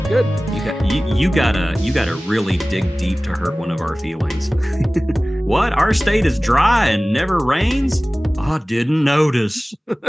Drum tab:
HH |x--------x--x--x-----------------x--x-----x-----|x-----------------x-----------x-----x-x-x----x--|x--------x--x--x-----------------x--x-----x-----|x-----------------x-----------x-----x-x-x----x--|
SD |------------------r-----o-----------------r-----|------------------------o-----------------------|------------------------o-----------------------|------------------------o-----------------------|
BD |---------------------o--------o--------o--------|o--------------------o--------o-----------------|---------------------o--------o--------o--------|o--------------------o--------o-----------------|

HH |x--------x--x--x-----------------x--x-----x-----|
SD |------------------------o-----------------------|
BD |---------------------o--------o--------o--------|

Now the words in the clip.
Good. You got you, you gotta you gotta really dig deep to hurt one of our feelings. what? Our state is dry and never rains? I didn't notice.